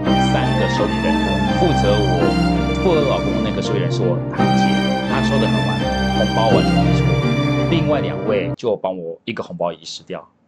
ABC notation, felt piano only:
X:1
M:3/4
L:1/8
Q:1/4=84
K:Cdor
V:1 name="Felt piano"
(3C,, E c (3G E G,, (3c G E | (3C,, D B (3F D B,, (3B F D | (3C,, E c (3G E G,, (3c G E | (3C,, D B (3G D G,, (3B G D |]